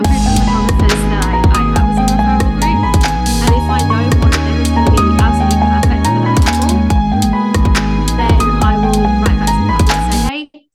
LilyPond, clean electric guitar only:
\new Staff \with { instrumentName = "Clean electric guitar" } { \time 4/4 \key gis \minor \tempo 4 = 140 r8 ais8 b8 dis'8 gis'8 dis'8 b8 ais8 | gis8 ais8 b8 dis'8 gis'8 dis'8 b8 ais8 | dis8 gis'8 ais8 cis'8 dis'8 cis'8 ais8 gis8 | dis8 gis8 ais8 cis'8 dis'8 cis'8 ais8 gis8 |
gis8 ais8 b8 dis'8 gis'8 dis'8 b8 ais8 | gis8 ais8 b8 dis'8 gis'8 dis'8 b8 ais8 | }